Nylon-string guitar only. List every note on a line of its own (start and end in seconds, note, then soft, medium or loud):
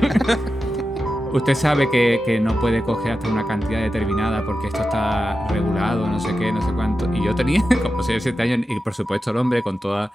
0.00 0.58 E4 medium
0.62 1.39 G4 medium
1.37 1.74 A4 medium
1.75 2.11 B4 medium
2.12 2.47 C5 medium
2.49 2.87 A4 medium
2.87 5.08 B4 medium
5.51 6.21 E4 medium
6.64 7.34 G4 medium
7.39 7.49 A4 medium
7.76 8.46 B4 medium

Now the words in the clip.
usted sabe que, que no puede coger hasta una cantidad determinada porque esto está regulado, no sé qué, no sé cuánto. Y yo tenía como 6 o 7 años y por supuesto el hombre con toda